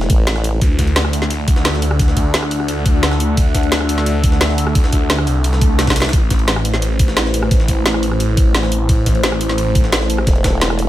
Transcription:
0.00 0.58 A3 medium
0.00 0.58 E4 medium
0.00 0.57 B4 medium
0.00 0.58 C5 medium
0.00 snare medium
0.10 0.60 A1 medium
0.10 kick loud
0.10 closed hi-hat medium
0.10 ride medium
0.27 snare loud
0.27 closed hi-hat medium
0.27 ride medium
0.36 cross-stick soft
0.36 snare soft
0.44 closed hi-hat medium
0.44 ride medium
0.61 1.98 D2 loud
0.61 6.09 D4 medium
0.61 6.09 A4 medium
0.61 6.09 E5 medium
0.61 6.09 F#5 medium
0.61 kick loud
0.61 closed hi-hat medium
0.61 ride medium
0.79 kick medium
0.79 snare soft
0.79 closed hi-hat medium
0.79 ride medium
0.87 ride soft
0.96 snare loud
0.96 closed hi-hat medium
0.96 ride medium
1.05 cross-stick medium
1.13 closed hi-hat medium
1.13 ride medium
1.22 snare soft
1.22 ride soft
1.30 closed hi-hat medium
1.30 ride medium
1.48 kick loud
1.48 closed hi-hat medium
1.48 ride medium
1.56 snare medium
1.65 snare loud
1.65 closed hi-hat medium
1.65 ride loud
1.74 snare soft
1.82 closed hi-hat medium
1.82 ride medium
1.91 cross-stick medium
1.99 3.36 D2 loud
1.99 kick loud
1.99 closed hi-hat medium
1.99 ride medium
2.08 snare soft
2.17 kick medium
2.17 closed hi-hat medium
2.17 ride medium
2.34 snare loud
2.34 closed hi-hat medium
2.34 ride medium
2.43 cross-stick medium
2.51 open hi-hat medium
2.51 ride medium
2.60 cross-stick soft
2.68 closed hi-hat medium
2.68 ride medium
2.86 kick loud
2.86 closed hi-hat medium
2.86 ride medium
3.03 snare loud
3.03 closed hi-hat medium
3.03 ride medium
3.11 cross-stick soft
3.11 snare medium
3.20 closed hi-hat medium
3.37 4.74 D2 loud
3.37 kick loud
3.37 closed hi-hat medium
3.37 ride medium
3.55 kick medium
3.55 snare soft
3.55 closed hi-hat medium
3.55 ride medium
3.63 ride soft
3.72 snare loud
3.72 closed hi-hat medium
3.72 ride medium
3.81 cross-stick medium
3.89 closed hi-hat loud
3.89 ride medium
3.98 snare soft
3.98 ride soft
4.06 closed hi-hat medium
4.06 ride medium
4.24 kick loud
4.24 closed hi-hat medium
4.24 ride medium
4.32 snare soft
4.41 snare loud
4.41 closed hi-hat medium
4.41 ride medium
4.49 snare soft
4.58 closed hi-hat medium
4.58 ride medium
4.67 cross-stick medium
4.75 5.26 D2 loud
4.75 kick loud
4.75 closed hi-hat medium
4.75 ride medium
4.84 snare soft
4.92 kick medium
4.92 closed hi-hat medium
4.92 ride medium
5.10 snare loud
5.10 closed hi-hat medium
5.10 ride medium
5.18 cross-stick medium
5.27 6.12 C2 loud
5.27 open hi-hat medium
5.27 ride medium
5.44 closed hi-hat medium
5.44 ride medium
5.44 swell medium
5.53 snare medium
5.61 kick loud
5.61 closed hi-hat loud
5.61 ride medium
5.79 snare medium
5.79 snare loud
5.79 closed hi-hat medium
5.79 ride medium
5.87 kick medium
5.87 snare medium
5.87 ride medium
5.90 snare medium
5.90 ride medium
5.96 snare medium
5.96 closed hi-hat loud
5.96 ride medium
6.00 snare medium
6.00 snare loud
6.00 ride medium
6.05 snare medium
6.05 ride medium
6.09 snare medium
6.09 ride medium
6.13 7.50 A1 loud
6.13 10.88 A3 medium
6.13 10.88 E4 medium
6.13 8.86 B4 medium
6.13 10.88 C5 medium
6.13 kick loud
6.13 closed hi-hat medium
6.13 ride medium
6.30 kick medium
6.30 snare soft
6.30 closed hi-hat medium
6.30 ride medium
6.39 ride soft
6.48 snare loud
6.48 closed hi-hat medium
6.48 ride medium
6.56 cross-stick medium
6.65 closed hi-hat loud
6.65 ride medium
6.74 snare soft
6.74 ride soft
6.82 closed hi-hat medium
6.82 ride medium
6.99 kick loud
6.99 closed hi-hat loud
6.99 ride medium
7.08 snare soft
7.17 snare loud
7.17 closed hi-hat medium
7.17 ride medium
7.25 snare soft
7.34 closed hi-hat loud
7.34 ride medium
7.43 cross-stick medium
7.51 8.88 A1 loud
7.51 kick loud
7.51 closed hi-hat medium
7.51 ride medium
7.60 snare soft
7.68 kick medium
7.68 closed hi-hat medium
7.68 ride medium
7.86 snare loud
7.86 closed hi-hat medium
7.86 ride medium
7.94 cross-stick medium
8.03 open hi-hat medium
8.03 ride medium
8.11 cross-stick soft
8.20 closed hi-hat medium
8.20 ride medium
8.37 kick loud
8.37 closed hi-hat medium
8.37 ride medium
8.55 snare loud
8.55 closed hi-hat medium
8.55 ride medium
8.63 cross-stick soft
8.63 snare medium
8.72 closed hi-hat loud
8.89 10.26 A1 loud
8.89 10.88 A4 medium
8.89 kick loud
8.89 closed hi-hat medium
8.89 ride medium
9.06 kick medium
9.06 snare soft
9.06 closed hi-hat medium
9.06 ride medium
9.15 ride soft
9.23 snare loud
9.23 closed hi-hat medium
9.23 ride medium
9.32 cross-stick medium
9.41 closed hi-hat medium
9.41 ride medium
9.49 snare soft
9.49 ride soft
9.58 closed hi-hat medium
9.58 ride medium
9.75 kick loud
9.75 closed hi-hat medium
9.75 ride medium
9.84 snare soft
9.92 snare loud
9.92 closed hi-hat medium
9.92 ride medium
10.01 snare soft
10.10 closed hi-hat medium
10.10 ride medium
10.18 cross-stick medium
10.27 10.60 E1 loud
10.27 kick loud
10.27 snare soft
10.27 closed hi-hat medium
10.27 ride medium
10.36 ride soft
10.44 kick medium
10.44 snare loud
10.44 closed hi-hat medium
10.44 ride medium
10.61 10.88 E1 loud
10.61 snare loud
10.61 closed hi-hat medium
10.61 ride medium
10.70 cross-stick medium
10.79 open hi-hat medium
10.79 ride medium

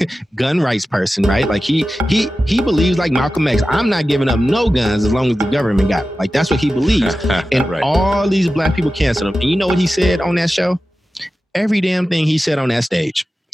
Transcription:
1.24 bombo low medium
1.24 cowbell medium
1.24 djembe bass medium
1.42 bombo rim medium
1.42 cowbell soft
1.42 djembe slap soft
1.42 djembe tone soft
1.63 djembe slap soft
1.81 cowbell soft
1.81 djembe slap soft
2.00 bombo rim medium
2.00 djembe tone medium
2.00 djembe bass medium
2.19 cowbell soft
2.39 bombo low medium
2.58 bombo rim medium
2.58 cowbell soft
2.58 djembe slap medium
2.58 djembe tone medium
2.78 cowbell medium
2.78 djembe bass medium
2.98 djembe slap soft
3.15 bombo rim medium
3.15 cowbell soft
3.15 djembe tone medium
3.35 bombo rim soft
3.35 djembe slap medium
3.53 bombo low medium
3.53 cowbell medium
3.53 djembe bass medium
3.73 bombo rim medium
3.73 cowbell medium
3.73 djembe slap soft
3.73 djembe tone medium
3.92 djembe slap soft
4.10 cowbell soft
4.10 djembe slap soft
4.29 bombo rim medium
4.29 djembe tone medium
4.29 djembe bass medium
4.49 cowbell soft
4.67 bombo low medium
4.85 bombo rim medium
4.85 cowbell soft
4.85 djembe slap soft
4.85 djembe tone medium
5.04 cowbell soft
5.04 djembe bass medium
5.23 djembe slap soft
5.40 bombo rim medium
5.40 cowbell soft
5.40 djembe tone medium
5.60 bombo rim soft
5.60 djembe slap soft
5.77 bombo low medium
5.77 cowbell medium
5.77 djembe bass medium
5.95 bombo rim medium
5.95 cowbell soft
5.95 djembe slap soft
5.95 djembe tone soft
6.15 djembe slap soft
6.33 cowbell soft
6.33 djembe slap soft
6.51 bombo rim medium
6.51 djembe bass medium
6.70 cowbell soft
6.88 bombo low medium
7.06 bombo rim medium
7.06 cowbell soft
7.06 djembe slap medium
7.06 djembe tone medium
7.24 cowbell soft
7.24 djembe bass medium
7.43 djembe slap soft
7.58 bombo rim medium
7.58 cowbell soft
7.58 djembe tone medium
7.78 bombo rim soft
7.94 bombo rim soft
7.94 bombo low medium
7.94 cowbell medium
7.94 djembe bass medium
8.12 bombo rim medium
8.12 cowbell soft
8.12 djembe slap soft
8.12 djembe tone medium
8.30 bombo rim soft
8.30 djembe slap soft
8.47 cowbell soft
8.47 djembe slap medium
8.65 bombo rim medium
8.65 djembe tone medium
8.65 djembe bass medium
8.82 cowbell soft
8.82 djembe slap soft
9.00 bombo low medium
9.16 bombo rim medium
9.16 cowbell soft
9.16 djembe tone medium
9.35 cowbell soft
9.35 djembe bass medium
9.53 bombo rim soft
9.68 bombo rim medium
9.68 cowbell soft
9.68 djembe tone medium
9.86 bombo rim soft
9.86 djembe slap soft
10.02 bombo low medium
10.02 cowbell medium
10.02 djembe bass medium

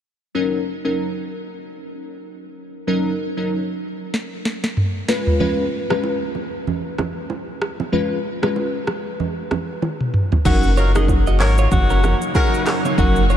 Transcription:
0.35 0.59 F#3 medium
0.35 0.59 C#4 medium
0.35 0.59 D#4 medium
0.35 0.59 A#4 medium
0.85 1.06 F#3 medium
0.85 1.06 C#4 medium
0.85 1.07 D#4 medium
0.85 1.07 A#4 medium
2.87 3.12 F#3 medium
2.87 3.12 C#4 medium
2.87 3.12 D#4 medium
2.87 3.12 A#4 loud
3.37 3.59 F#3 medium
3.37 3.59 C#4 medium
3.37 3.59 D#4 medium
3.37 3.59 A#4 medium
4.14 snare medium
4.45 snare medium
4.64 snare medium
4.77 mid tom medium
5.08 5.38 G#3 medium
5.08 5.38 C#4 medium
5.08 5.38 F4 medium
5.08 5.38 B4 loud
5.08 snare loud
5.27 floor tom medium
5.40 5.64 G#3 medium
5.40 5.64 C#4 medium
5.40 5.65 F4 medium
5.40 5.65 B4 loud
5.40 low conga medium
5.90 6.11 G#3 medium
5.90 6.12 C#4 medium
5.90 6.12 F4 medium
5.90 6.12 B4 medium
5.90 cross-stick loud
5.90 low bongo medium
6.04 high bongo medium
6.35 low bongo soft
6.67 low conga medium
6.98 cross-stick medium
6.98 high bongo medium
6.98 low bongo medium
6.98 low conga medium
7.30 high bongo medium
7.62 cross-stick loud
7.80 high bongo soft
7.80 low bongo medium
7.92 8.17 G#3 medium
7.92 8.17 C#4 medium
7.92 8.17 F4 medium
7.92 8.17 B4 loud
7.92 low conga medium
8.42 8.64 G#3 medium
8.42 8.64 C#4 medium
8.42 8.64 F4 medium
8.42 8.64 B4 medium
8.42 cross-stick loud
8.42 low bongo medium
8.56 high bongo medium
8.87 cross-stick loud
8.87 low bongo soft
9.20 low conga medium
9.51 cross-stick medium
9.51 high bongo medium
9.51 low bongo medium
9.51 low conga medium
9.82 high tom soft
9.82 high bongo medium
10.00 mid tom medium
10.14 mid tom medium
10.32 floor tom medium
10.32 high bongo soft
10.32 low bongo medium
10.45 11.42 F#1 loud
10.45 13.37 C#3 medium
10.45 10.70 F#3 loud
10.45 13.37 F#3 medium
10.45 13.37 A#3 medium
10.45 10.70 C#4 medium
10.45 10.70 D#4 medium
10.45 13.37 D#4 medium
10.45 10.72 F#4 loud
10.45 10.70 A#4 loud
10.45 kick loud
10.45 crash loud
10.45 low conga medium
10.45 shaker loud
10.63 shaker soft
10.77 10.92 F#3 medium
10.77 10.92 D#4 medium
10.77 10.91 F4 medium
10.77 10.92 A#4 medium
10.77 10.90 C#5 medium
10.77 shaker medium
10.95 11.17 F#3 medium
10.95 11.17 C#4 medium
10.95 11.17 D#4 medium
10.95 11.06 F#4 medium
10.95 11.07 G#4 medium
10.95 11.17 A#4 medium
10.95 11.05 D#5 medium
10.95 cross-stick loud
10.95 low bongo medium
10.95 shaker loud
11.08 kick medium
11.08 high bongo medium
11.08 shaker medium
11.27 11.37 F#4 medium
11.27 11.37 D#5 medium
11.27 shaker soft
11.40 11.67 G#1 loud
11.40 11.65 A#3 medium
11.40 11.65 F#4 medium
11.40 11.56 A#4 medium
11.40 11.65 C#5 loud
11.40 clap loud
11.40 open hi-hat medium
11.40 low bongo medium
11.40 shaker medium
11.58 11.69 F4 medium
11.58 11.68 C#5 medium
11.58 shaker loud
11.71 12.14 F#1 loud
11.71 12.19 F#4 loud
11.71 kick loud
11.71 low conga medium
11.71 shaker medium
11.90 12.00 C#4 medium
11.90 12.00 A#4 medium
11.90 shaker medium
12.04 12.17 C#4 medium
12.04 12.17 A#4 medium
12.04 cross-stick medium
12.04 high bongo medium
12.04 low bongo medium
12.04 low conga medium
12.04 shaker medium
12.22 shaker medium
12.35 12.82 F#3 medium
12.35 12.49 C#4 medium
12.35 12.82 D#4 medium
12.35 12.82 F#4 medium
12.35 12.48 G#4 medium
12.35 12.82 A#4 loud
12.35 kick medium
12.35 high bongo medium
12.35 shaker medium
12.54 shaker medium
12.66 12.80 C#4 medium
12.66 12.80 A#4 medium
12.66 cross-stick loud
12.66 clap loud
12.66 open hi-hat medium
12.66 shaker medium
12.85 12.95 F4 medium
12.85 12.95 C#5 medium
12.85 low bongo medium
12.85 shaker medium
12.98 13.37 F#1 loud
12.98 13.22 F#3 medium
12.98 13.22 C#4 medium
12.98 13.22 D#4 medium
12.98 13.25 F#4 loud
12.98 13.23 A#4 loud
12.98 kick loud
12.98 low conga medium
12.98 shaker medium
13.16 shaker medium
13.30 13.37 F4 medium
13.30 13.37 C#5 medium
13.30 shaker medium

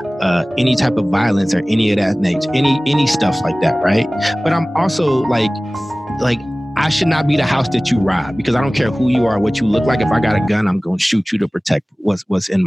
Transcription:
0.00 0.52 C#3 soft
0.00 0.52 G#3 soft
0.00 0.24 F4 soft
0.00 0.54 G#4 soft
0.00 0.58 F5 medium
0.00 0.58 F#5 medium
0.00 0.58 G#5 medium
0.04 0.23 D#5 medium
0.19 0.55 C#5 medium
0.24 0.55 F4 soft
0.51 0.69 D5 medium
0.56 2.30 D3 medium
0.66 0.83 D#5 medium
0.82 1.15 C5 medium
0.87 1.44 D4 soft
1.12 1.99 A#4 medium
1.17 2.31 A#3 soft
1.45 2.03 D4 soft
1.75 2.32 F4 medium
2.05 2.33 D4 soft
2.33 4.09 D#3 medium
2.33 2.49 D#5 medium
2.48 2.64 F#5 medium
2.64 3.22 C#4 medium
2.64 2.92 A#5 medium
2.93 4.10 A#3 soft
2.93 3.07 A#5 medium
3.08 3.23 G#5 medium
3.22 3.80 C#4 soft
3.22 3.68 F#5 medium
3.52 4.11 F#4 medium
3.66 3.82 F5 medium
3.81 4.12 C#4 soft
3.81 4.11 D#5 medium
4.12 5.38 G#2 medium
4.12 4.27 F5 medium
4.28 4.45 F#5 medium
4.44 5.08 C#4 soft
4.44 4.77 F5 medium
4.75 5.40 D#3 soft
4.75 5.06 D#5 medium
5.07 5.42 C#4 soft
5.07 5.25 C6 medium
5.24 5.40 A#5 medium
5.41 6.08 G#2 soft
5.41 5.73 G#5 medium
5.74 6.09 G#3 soft
5.74 5.92 C6 medium
5.90 6.08 A#5 medium
6.07 7.92 C#2 soft
6.07 7.07 G#5 medium
6.43 7.04 C#3 soft
6.75 7.93 G#2 soft
7.02 7.65 C#3 soft
7.02 7.35 F5 medium
7.33 7.94 F3 soft
7.33 7.65 D#5 medium
7.64 7.95 C#3 soft
7.64 8.21 F#5 medium
7.96 9.70 C#2 medium
8.26 8.83 C#3 soft
8.55 9.70 G#2 soft
8.85 9.43 C#3 soft
8.85 9.12 C#5 medium
9.14 9.72 A#3 medium
9.14 9.70 F5 medium
9.44 9.73 C#3 medium
9.73 10.48 D#2 medium
9.73 9.89 D#5 loud
9.88 10.04 F#5 medium
10.02 10.48 D#3 medium
10.02 10.31 G#5 medium
10.33 10.48 A#2 medium
10.33 10.48 G#5 medium

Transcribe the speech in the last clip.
uh, any type of violence or any of that nature, any any stuff like that, right? But I'm also like, like I should not be the house that you rob because I don't care who you are, what you look like. If I got a gun, I'm going to shoot you to protect what's what's in